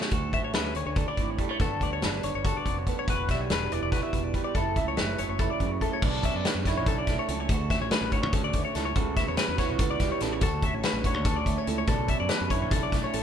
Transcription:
Already playing: E2 F#3 A3 C#4 E4
0.01 C#5, snare
0.11 D2 F#4 A4, kick, closed hi-hat
0.33 A1 A3 E5, kick, closed hi-hat
0.44 C#5
0.53 D2 C#4 B4, snare, closed hi-hat
0.75 D2 D3 C#5, closed hi-hat
0.87 D2 C#5
0.96 D4 A4, kick, closed hi-hat
1.08 E4 D5
1.17 G#1 A2, kick, closed hi-hat
1.30 C#5
1.38 G3 A4, kick, closed hi-hat
1.49 A3 C#5
1.60 G1 G2 D3 B3 D4 F#4 A4, kick, closed hi-hat
1.81 D2 B3 D5, kick, closed hi-hat
1.93 C#5
2.02 G1 D4 B4, snare, closed hi-hat
2.23 G1 D3 C#5, closed hi-hat
2.35 G1 C#5
2.45 F#4 A4, kick, closed hi-hat
2.57 D5
2.65 F1 D3, kick, closed hi-hat
2.78 C#5
2.87 B3 A4, kick, closed hi-hat
2.99 C#5
3.08 E1 E2 F#4 B4, kick, closed hi-hat
3.29 B1 G3 E5, kick, snare, closed hi-hat
3.41 C#5
3.50 E1 D4 B4, snare, closed hi-hat
3.71 E1 E3 D5, closed hi-hat
3.82 E1 D5
3.92 F#4 B4, kick, snare, closed hi-hat
4.03 E5
4.13 E1 B2, kick, closed hi-hat
4.24 D5
4.34 G3 B4, kick, closed hi-hat
4.44 D5
4.55 F#1 F#2 E4 A4, kick, closed hi-hat
4.76 C#2 A3 E5, kick, closed hi-hat
4.88 C#5
4.97 F#1 C#4 B4, snare, closed hi-hat
5.18 F#1 F#3 C#5, closed hi-hat
5.28 F#1 C#5
5.39 E4 A4, kick, closed hi-hat
5.50 D5
5.60 F#2 C#3, kick, closed hi-hat
5.72 C#5
5.81 A3 A4, kick, closed hi-hat
5.93 C#5
6.02 B1 B2 D4 A4, kick, crash
6.23 C#4 E5, kick, closed hi-hat
6.35 F#2 D5
6.45 B4, snare, closed hi-hat
6.55 F#2
6.65 D3 E4 C#5, kick, snare, closed hi-hat
6.76 B1 C#5
6.86 C#4 A4, kick, closed hi-hat
6.98 D5
7.07 B1 A3, kick, snare, closed hi-hat
7.19 C#5
7.28 C#2 F#2 C#4 A4, closed hi-hat
7.40 C#5
7.49 D2 F#4 A4, kick, closed hi-hat
7.70 C#4 E5, kick, snare, closed hi-hat
7.81 A1 C#5
7.91 B4, snare, closed hi-hat
8.01 A1
8.12 D3 F#4 C#5, kick, closed hi-hat
8.23 D2 C#5
8.33 C#4 A4, kick, closed hi-hat
8.44 D5
8.53 D2 A3, kick, closed hi-hat
8.65 C#5
8.75 C#2 A2 C#4 A4, snare, closed hi-hat
8.85 C#5
8.96 C#2 C#3 F#4 A4, kick, closed hi-hat
9.16 B3 E5, kick, snare, closed hi-hat
9.28 E2 C#5
9.37 B4, snare, closed hi-hat
9.49 E2
9.58 E3 F#4 C#5, kick, snare, closed hi-hat
9.69 C#2 C#5
9.79 B3 A4, kick, closed hi-hat
9.91 D5
10.00 C#2 G3, kick, snare, closed hi-hat
10.12 C#5
10.20 A1 C#3 B3 A4, snare, closed hi-hat
10.33 C#5
10.41 D2 F#4 A4, kick, closed hi-hat
10.62 C#4 E5, kick, closed hi-hat
10.73 A1 C#5
10.83 B4, snare, closed hi-hat
10.93 A1
11.04 D3 F#4 C#5, kick, closed hi-hat
11.14 D2 C#5
11.25 C#4 A4, kick, closed hi-hat
11.36 D5
11.46 D2 A3, kick, closed hi-hat
11.58 C#5
11.67 C#2 A2 C#4 A4, closed hi-hat
11.78 C#5
11.87 B1 B2 D4 A4, kick, closed hi-hat
12.08 C#4 E5, kick, closed hi-hat
12.20 F#2 D5
12.29 B4, snare, closed hi-hat
12.41 F#2
12.50 D3 E4 C#5, kick, closed hi-hat
12.62 B1 C#5
12.71 C#4 A4, kick, closed hi-hat
12.83 D5
12.92 B1 A3, kick, snare, closed hi-hat
13.04 C#5
13.13 A1 F#2 C#4 A4, closed hi-hat

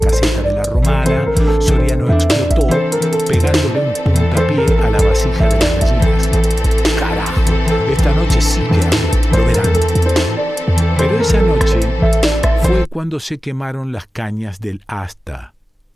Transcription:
Already playing: E3 C4 A4
0.02 A1, closed hi-hat
0.09 C5, closed hi-hat
0.16 closed hi-hat
0.23 snare
0.44 D5
0.64 closed hi-hat
0.75 A1
0.82 E3 C4, closed hi-hat
0.88 A4
1.03 E3 C4 C5, closed hi-hat
1.09 A4
1.16 A2
1.26 A1 A#4
1.34 A1 E3 C4, closed hi-hat
1.40 D4
1.47 A4
1.65 A1 E3 C4, closed hi-hat
1.71 A4
1.78 C5
1.89 closed hi-hat
1.99 C3
2.06 E2 E3 C4 E5
2.12 D4
2.20 closed hi-hat
2.30 A2 D5, snare, closed hi-hat
2.40 E2
2.51 A1 E5, closed hi-hat
2.61 closed hi-hat
2.68 E3 C4 A4 C5, closed hi-hat
2.74 A4
2.92 A#4, closed hi-hat
2.99 E3 C4, closed hi-hat
3.05 A4
3.13 A4, closed hi-hat
3.20 closed hi-hat
3.26 closed hi-hat
3.33 E2, closed hi-hat
3.40 C5, closed hi-hat
3.47 closed hi-hat
3.54 snare
3.64 A2
3.75 D5
3.95 closed hi-hat
4.06 E2
4.13 E3 C4, closed hi-hat
4.19 A4
4.34 E3 C4 C5, closed hi-hat
4.40 A4
4.47 A2
4.57 E2 A#4
4.65 A1 E3 C4, closed hi-hat
4.71 A4
4.78 A4
4.96 A1 E3 C4, closed hi-hat
5.02 A4
5.09 C5
5.20 closed hi-hat
5.37 A1 E3 C4 E5
5.43 A4
5.51 closed hi-hat
5.61 D5, snare, closed hi-hat
5.81 A1 E5, closed hi-hat
5.99 A1 E3 C4, closed hi-hat
6.05 A4
6.23 closed hi-hat
6.30 A1 E3 C4, closed hi-hat
6.36 A4
6.44 closed hi-hat
6.51 A#1, closed hi-hat
6.57 closed hi-hat
6.64 A1, closed hi-hat
6.71 closed hi-hat
6.78 closed hi-hat
6.85 snare
7.26 closed hi-hat
7.37 A1
7.44 E3 C4, closed hi-hat
7.50 A4
7.65 E3 C4, closed hi-hat
7.71 A4
7.78 A2
7.88 A1
7.96 A1 E3 C4, closed hi-hat
8.02 D4
8.27 A1 E3 C4, closed hi-hat
8.33 A4
8.51 closed hi-hat
8.61 C3
8.68 E2 E3 C4
8.74 D4
8.82 closed hi-hat
8.92 A2, snare, closed hi-hat
9.02 E2
9.13 A1, closed hi-hat
9.23 closed hi-hat
9.30 A1 E3 C4 C5, closed hi-hat
9.36 A4
9.54 A2 A#4, closed hi-hat
9.62 E2 E3 C4, closed hi-hat
9.67 A4
9.75 A4, closed hi-hat
9.82 closed hi-hat
9.89 closed hi-hat
9.95 E2, closed hi-hat
10.02 C5, closed hi-hat
10.09 closed hi-hat
10.16 snare
10.26 A2
10.37 D5
10.57 closed hi-hat
10.68 E2
10.76 E3 C4, closed hi-hat
10.81 A4
10.96 E3 C4 C5, closed hi-hat
11.02 A4
11.09 A2
11.20 E2 A#4
11.27 A1 E3 C4, closed hi-hat
11.33 A4
11.40 A4
11.58 A1 E3 C4, cross-stick, closed hi-hat
11.64 A4
11.71 C5
11.82 closed hi-hat
11.99 A1 E3 C4 E5
12.05 A4
12.13 closed hi-hat
12.23 D5, snare, closed hi-hat
12.43 A1 E5, cross-stick, closed hi-hat
12.61 A1 E3 C4 A4 C5, closed hi-hat
12.67 A4

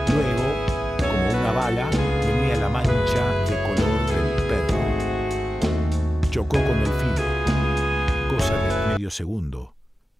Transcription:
Already playing: C#3 B3 C#4 E4 G#4 B4
0.05 G#1 B3 C#4 E4 G#4 B4, snare, closed hi-hat
0.15 C#5
0.37 closed hi-hat
0.68 kick, closed hi-hat
0.99 B1 B2 B3 C#4 D4 F#4 A4 C#5, kick, closed hi-hat
1.07 D#4
1.30 B4, closed hi-hat
1.62 A4, closed hi-hat
1.90 C#2 C#3 B3 C#4 D4 F4 G#4, snare, closed hi-hat
1.95 B3 F4 G#4
2.22 closed hi-hat
2.55 closed hi-hat
2.83 F#1 A3 B3 E4 F#4 G#4, kick, closed hi-hat
2.89 B4
3.16 closed hi-hat
3.46 closed hi-hat
3.51 C#5
3.76 C#2 A3 B3 E4 F#4 B4, snare, closed hi-hat
3.80 A4
4.07 B3 E4 G#4, closed hi-hat
4.38 kick, closed hi-hat
4.68 G#1 G#2 A3 C4 D#4 F#4, kick, closed hi-hat
4.72 G#4
5.00 closed hi-hat
5.31 closed hi-hat
5.61 D#2 A3 C4 D#4 F#4 A4, snare, closed hi-hat
5.92 closed hi-hat
6.23 kick, closed hi-hat
6.52 C#2 C#3 B3 C#4 E4 G#4 D#5, kick, closed hi-hat
6.57 F#4
6.85 B4, closed hi-hat
7.16 B3 F4 G#4, closed hi-hat
7.44 C#2 C#3 G#3 B3 C#4 E4 G#4, closed hi-hat
7.48 snare
7.53 F4
7.77 closed hi-hat
8.08 kick, closed hi-hat
8.37 F#1 A3 C#4 E4 F#4 A4 C#5 G#5, kick, closed hi-hat
8.70 B4, closed hi-hat

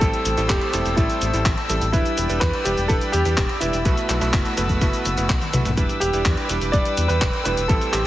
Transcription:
Already playing: G5 E6
0.00 A1 A2 G3 C4 E4 A4 C5 A5, kick, closed hi-hat, cabasa
0.13 closed hi-hat, cabasa
0.25 A1, closed hi-hat, cabasa
0.37 A1 A2 G3 C4 E4 A4, closed hi-hat, cabasa
0.48 E1 G4, kick, clap, closed hi-hat, cabasa
0.61 closed hi-hat
0.73 E1 A2 G3 C4 E4 A4, closed hi-hat, cabasa
0.86 E1, closed hi-hat, cabasa
0.96 A1 A2 G3 C4 E4 A4, kick, closed hi-hat, cabasa
1.10 closed hi-hat, cabasa
1.22 A1, closed hi-hat, cabasa
1.33 A1 A2 G3 C4 E4 A4, closed hi-hat, cabasa
1.46 A1, kick, clap, closed hi-hat, cabasa
1.58 closed hi-hat
1.69 A1 G3 C4 E4 A4, closed hi-hat, cabasa
1.82 A1, closed hi-hat, cabasa
1.92 E1 G3 D4 E4 B4 D5 G5 B5, kick, closed hi-hat, cabasa
2.06 closed hi-hat, cabasa
2.18 E1, closed hi-hat, cabasa
2.29 E1 G3 D4 E4 B4, closed hi-hat, cabasa
2.40 E2 B4, kick, clap, closed hi-hat, cabasa
2.54 closed hi-hat
2.64 E1 G3 D4 E4 G4 B4, closed hi-hat, cabasa
2.77 E1, closed hi-hat, cabasa
2.88 E1 G3 D4 E4 A4 B4, kick, closed hi-hat, cabasa
3.01 closed hi-hat, cabasa
3.12 E2 G4, closed hi-hat, cabasa
3.25 E2 G3 D4 E4 B4, closed hi-hat, cabasa
3.37 E1, kick, clap, closed hi-hat, cabasa
3.49 closed hi-hat
3.60 E1 G3 D4 E4 B4, closed hi-hat, cabasa
3.73 E1, closed hi-hat, cabasa
3.85 B1 B2 A3 E4 F#4 B4 F#5 A5 E6, kick, closed hi-hat, cabasa
3.97 closed hi-hat, cabasa
4.09 B1, clap, closed hi-hat, cabasa
4.21 B1 B2 A3 E4 F#4 B4, closed hi-hat, cabasa
4.33 F#1, kick, clap, closed hi-hat, cabasa
4.45 closed hi-hat, cabasa
4.57 F#1 B2 A3 E4 F#4 B4, closed hi-hat, cabasa
4.69 F#1, kick, closed hi-hat, cabasa
4.81 F#1 B2 A3 E4 F#4 B4, kick, closed hi-hat, cabasa
4.93 closed hi-hat, cabasa
5.06 F#1, closed hi-hat, cabasa
5.17 F#1 B2 A3 E4 F#4 B4, closed hi-hat, cabasa
5.29 B1, kick, clap, closed hi-hat, cabasa
5.42 closed hi-hat, high tom, cabasa
5.53 B1 A3 E4 F#4 B4, closed hi-hat, mid tom, cabasa
5.65 B1, closed hi-hat, mid tom, cabasa
5.77 E1 G3 D4 E4 B4 G5 D6 E6, kick, closed hi-hat, cabasa
5.89 closed hi-hat, cabasa
6.00 E1 G4, closed hi-hat, cabasa
6.13 E1 G3 D4 E4 B4, closed hi-hat, cabasa
6.25 E2, kick, clap, closed hi-hat, cabasa
6.37 closed hi-hat
6.49 E1 G3 D4 E4 B4, closed hi-hat, cabasa
6.61 E1, closed hi-hat, cabasa
6.72 E1 G3 D4 E4 B4 D5, kick, closed hi-hat, cabasa
6.85 closed hi-hat, cabasa
6.97 E2, closed hi-hat, cabasa
7.08 E2 G3 D4 E4 B4, closed hi-hat, cabasa
7.21 E1, kick, clap, closed hi-hat, cabasa
7.33 closed hi-hat
7.44 E1 A2 G3 D4 E4 B4, closed hi-hat, cabasa
7.57 E1, closed hi-hat, cabasa
7.68 A1 A2 G3 C4 E4 A4 C6, kick, closed hi-hat, cabasa
7.81 closed hi-hat, cabasa
7.92 A1 G4, clap, closed hi-hat, cabasa

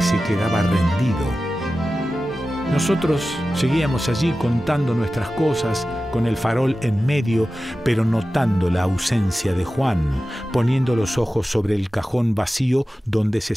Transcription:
Already playing: F2 F3 A3 C4 F4 A4 C5 E5 C6
0.16 F2 A#3 D4 G4 A#4 A#5
0.20 F1 F2 A#3 D5
0.36 D5 F5 D6
0.71 C5 E5 C6
0.87 G1 G2 A#3 A#4 A#5
0.92 D5
1.08 A4 C5 A5
1.25 G4 A#4 G5
1.57 E2 C4 G4 C5 G5
1.61 E1
1.77 E4 G4 E5
1.95 D2
2.11 F4 A4 F5
2.28 C2 C4 G4 C5 G5
2.46 A4 C5 A5
2.64 E1 E2 E4 G4 E5
2.95 A3 D4 F4
3.00 D2 D4 A4 F5
3.16 G4 A#4 G5
3.35 F1 F2
3.52 A4 C5 A5
3.67 C4 E4 G4 A#4 A#5
3.71 C2 E4 E5
3.87 A4 C5 A5
4.07 E1 E2
4.22 G4 A#4 G5
4.38 C4 F4 A4
4.43 F1 F2 F4 A4 F5
4.79 G1 G2
5.15 A1 A2
5.51 A#1 A#2
5.88 C2 C3
6.25 A#1 A#2
6.60 A1 A2
6.96 G1 G2
7.29 F2 A3 C4 F4 C5 F5
7.33 F2 C4
7.68 F2 A3 D4 D5 A5
7.87 E4 E5
8.04 F2 C4 F4 F5
8.22 G4 G5
8.38 F2 A3 A4 A5
8.70 A3 C4 F4
8.74 A2 C4 F4 F5
9.08 A2 A3 G4 G5 A5
9.26 F4 F5
9.44 A2 C4 A4 F5 A5
9.62 G4 G5
9.79 A2 A3 F4 F5 A5
10.11 A#3 C4 E4 C6
10.15 G2 C4 C5 E5
10.50 G2 A#3 A#4 G5 A#5
10.67 A4 A5
10.83 G2 C4 G4 E5 G5
11.02 F4 F5

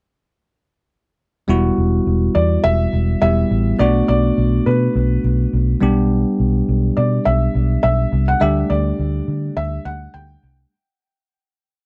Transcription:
1.48 E1 G3 B3 E4 F#4
1.78 E1
2.07 E1
2.35 E2 D5
2.64 E1 E5
2.93 E1
3.22 E1 G3 B3 E4 G4 E5
3.51 A1
3.79 B1 A3 B3 D4 F#4 D5
4.08 B1 D5
4.38 B1
4.66 B2 B4
4.95 B1
5.24 B1
5.53 B1
5.81 B1 G3 B3 D4 G4
6.40 B1
6.68 B1
6.97 B2 D5
7.25 B1 E5
7.55 B1
7.83 B1 E5
8.13 C2
8.28 F#5
8.40 D2 G3 A3 D4 G4 E5
8.70 D2 D5
8.99 D2
9.28 D3
9.57 D2 E5
9.85 D2 F#5
10.14 D2 G5
10.43 C2

